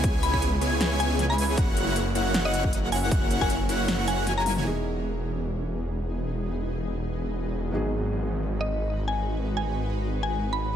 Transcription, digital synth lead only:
X:1
M:4/4
L:1/16
Q:"Swing 16ths" 1/4=156
K:Elyd
V:1 name="Digital synth lead"
g3 g z2 g3 g3 g4 | f3 f z2 f3 f3 f4 | f3 f z2 f3 f3 g4 | z16 |
z16 | z16 | z16 |]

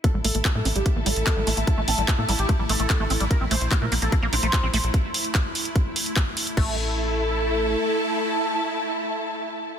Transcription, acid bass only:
X:1
M:4/4
L:1/16
Q:1/4=147
K:Bblyd
V:1 name="Acid bass"
A, G, A, A, A, A, C G, z B, G, z A, G, A, A, | A, A, C G, z B, G, z A, G, A, A, A, A, C G, | z C A, z B, A, B, B, B, B, D A, z C A, z | z16 |
A,2 z12 z2 | z16 |]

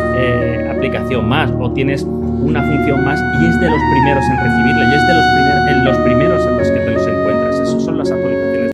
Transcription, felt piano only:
X:1
M:3/4
L:1/16
Q:1/4=82
K:Blyd
V:1 name="Felt piano" clef=bass
[D,,,A,,,D,,A,,D,F,] A,, D, A,, F, A,, [D,,,D,,] A,, D, A,, F, A,, | [D,,,D,,] B,, D, B,, F, B,, [D,,,D,,] B,, D, B,, F, B,, | [D,,,D,,] B,, D, B,, F, B,, [D,,,D,,] B,, D, B,, F, B,, | [F,,,F,,] C, F, C, A, C, [F,,,F,,] C, F, C, A, C, |]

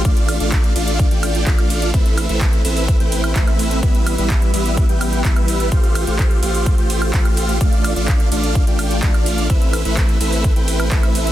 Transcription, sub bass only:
X:1
M:4/4
L:1/16
Q:1/4=127
K:Am
V:1 name="Sub bass" clef=bass
A,,,3 A,,,3 A,,,3 A,,,3 A,,,4 | A,,,3 A,,,3 A,,,3 A,,,3 A,,,4 | A,,,3 A,,,3 A,,,3 A,,,3 A,,,4 | A,,,3 A,,,3 A,,,3 A,,,3 A,,,4 |
A,,,3 A,,,3 A,,,3 A,,,3 A,,,4 | A,,,3 A,,,3 A,,,3 A,,,3 A,,,4 |]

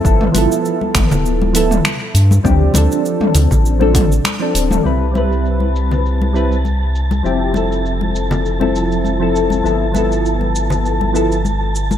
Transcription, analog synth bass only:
X:1
M:4/4
L:1/16
Q:"Swing 16ths" 1/4=100
K:C
V:1 name="Analog synth bass" clef=bass
G,,,2 G,,, z3 G,,, D,,,4- D,,, z2 G,,2 | D,,2 D,, z3 D,, A,,,4- A,,, z2 D,,,2 | C,,16 | F,,,16 |
G,,,16 |]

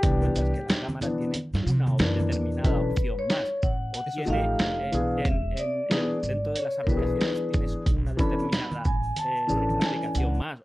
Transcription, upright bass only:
X:1
M:4/4
L:1/16
Q:"Swing 16ths" 1/4=92
K:Bdor
V:1 name="Upright bass" clef=bass
=C,,2 C,, z6 =G,, =C,2 F,,2 E,,2 | B,,,2 z4 A,,,2 z2 A,,,2 =F,,,2 B,,,2 | E,,,2 z4 G,,,2 z2 B,,,2 z2 G,,, z | B,,,2 z4 A,,,2 z2 A,,,2 z2 C,,2 |]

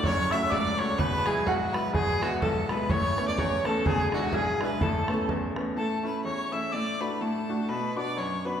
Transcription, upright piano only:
X:1
M:2/4
L:1/8
Q:"Swing" 1/4=126
K:A
V:1 name="Upright piano"
[F,,,F,,] [A,CF] C,, [A,CF] | [E,,,E,,] [F,G,E] B,,, [F,G,E] | [E,,,E,,] [G,B,E] B,,, [G,B,E] | [A,,,A,,] [A,B,C] E,, [A,B,C] |
[E,,,E,,] [G,DE] B,,, [G,DE] | [A,,,A,,] [A,B,C] E,, [A,B,C] | A,, [A,CE] E,, [A,CE] | A,, [A,DF] A,, [A,DF] |
B,, [B,DF] F,, [B,DF] |]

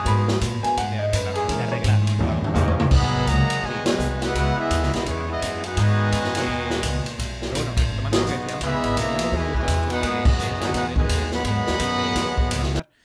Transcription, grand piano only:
X:1
M:4/4
L:1/8
Q:"Swing" 1/4=169
K:G#m
V:1 name="Grand piano"
b3 g f d B G | A c z6 | z8 | z8 |
z8 | z8 | z8 | z8 |
z8 |]
V:2 name="Grand piano"
[F,A,B,]3 [F,A,B,] z4 | [E,G,C]4 [E,=G,C]4 | z8 | z8 |
z8 | z8 | z8 | z8 |
z8 |]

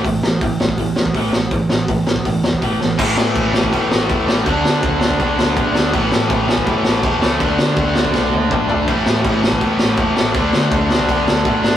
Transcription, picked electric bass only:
X:1
M:4/4
L:1/8
Q:1/4=163
K:Dlyd
V:1 name="Picked electric bass" clef=bass
A,,, A,,, A,,, A,,, A,,, F,,, A,,, A,,, | A,,, A,,, A,,, A,,, A,,, E,,, A,,, A,,, | A,,, A,, A,,,2 z A,,, E,,, A,,, | D,, D, D,,2 B,,, D,, A,,, D,, |
A,,, A,, A,,,2 F,,, A,,, E,,, C,, | D,, D, D,,2 B,,, D,, A,,, B,,, | A,,, A,, A,,,2 z A,,, E,,, A,,, | D,, D, D,,2 B,,, D,, A,,, G,,, |]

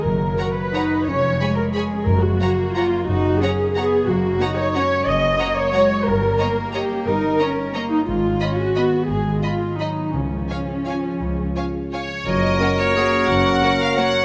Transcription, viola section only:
X:1
M:3/4
L:1/8
Q:1/4=176
K:Gb
V:1 name="Viola section"
B3 c3 | d3 B A2 | B G3 F2 | G2 A2 A2 |
[K:F#] F3 c c2 | d3 c3 | A4 =G2 | A4 z D |
E3 F3 | G2 E2 D2 | C6- | C4- C z |
z2 [A,C]2 [A,C]2 | z2 [A,C]2 [A,C]2 |]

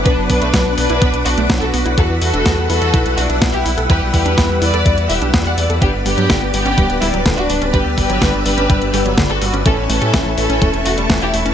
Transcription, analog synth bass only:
X:1
M:4/4
L:1/16
Q:1/4=125
K:Edor
V:1 name="Analog synth bass" clef=bass
B,,, F,,, B,,, B,,, B,,, B,,, B,,, B,,, B,,, B,,, B,,, B,,, B,,, B,,, B,,, B,,, | E,, E,, E,, E,,, E,, E,, E,, E,, B,,, B,,, B,,, B,,, B,,, B,,, B,,, B,,, | E,, B,,, E,, E,, E,, E,, E,, E,, E,, E,, E,,, B,,, E,, E,, E,, E,, | G,,, G,,, G,,, G,, G,,, G,,, G,,, G,,, D,,, D,,, D,,, D,,, D,,, D,,, D,,, D,,, |
G,,, D,, G,,, G,,, G,,, G,,, G,,, G,,, G,,, G,,, G,,, G,,, G,,, G,,, G,,, G,,, | A,,, A,,, A,,, A,, A,,, A,,, A,,, A,,, E,,, E,,, E,,, E,,, E,,, E,,, E,,, E,,, |]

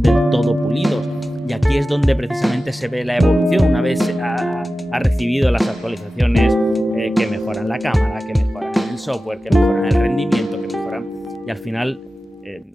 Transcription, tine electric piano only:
X:1
M:4/4
L:1/8
Q:"Swing 16ths" 1/4=76
K:Dm
V:1 name="Tine electric piano"
[D,CF^cd]8 | [F,C_A_e]8 | [A,EG=Bc]8 | [G,DFAB]8 |]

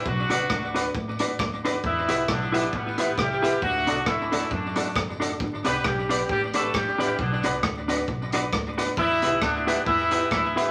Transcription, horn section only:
X:1
M:4/4
L:1/16
Q:"Swing" 1/4=134
K:Bphr
V:1 name="Horn section"
[F,DF]8 z8 | [E,B,E]4 [D,B,D]4 [G,B,]4 [G,EG]4 | [F,DF]4 [E,A,E]4 [D,A,D]4 z4 | z2 [B,GB]2 [G,DG]4 [G,DG]2 [A,FA]2 [G,DG]2 [G,EG]2 |
[D,B,D]4 z12 | [E,B,E]4 [D,B,D]4 [E,B,E]4 [E,B,E]3 [E,CE] |]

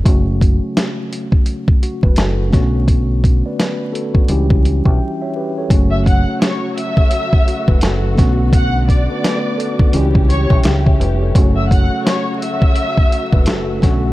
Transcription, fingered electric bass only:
X:1
M:4/4
L:1/16
Q:"Swing 16ths" 1/4=85
K:F#phr
V:1 name="Fingered electric bass" clef=bass
F,,,3 z8 E,,, F,,,2 B,,,2- | B,,,3 z4 z C,,3 B,,, z4 | F,,,3 z8 E,,, F,,,2 B,,,2- | B,,,3 z4 z C,,3 B,,, C,,2 ^E,,,2 |
F,,,3 z8 E,,, F,,,2 B,,,2 |]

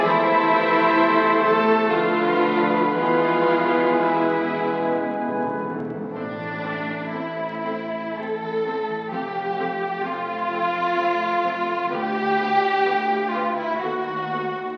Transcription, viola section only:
X:1
M:3/4
L:1/8
Q:1/4=62
K:Am
V:1 name="Viola section"
E3 A F2 | F2 E2 z2 | [CA] [CA] [CA] [CA] [CA] [CA] | [CA] [CA] [CA] [CA] [CA] [CA] |
[B,B] [B,B] [B,B] [B,B] [B,A] [B,A] |]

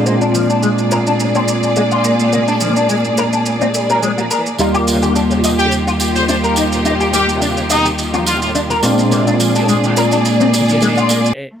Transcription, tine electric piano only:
X:1
M:4/4
L:1/8
Q:"Swing 16ths" 1/4=106
K:Bbmix
V:1 name="Tine electric piano"
[B,,A,CDF]8- | [B,,A,CDF]6- [B,,A,CDF] z | [E,,G,B,F]8- | [E,,G,B,F]6- [E,,G,B,F] [B,,A,CDF]- |
[B,,A,CDF]8 |]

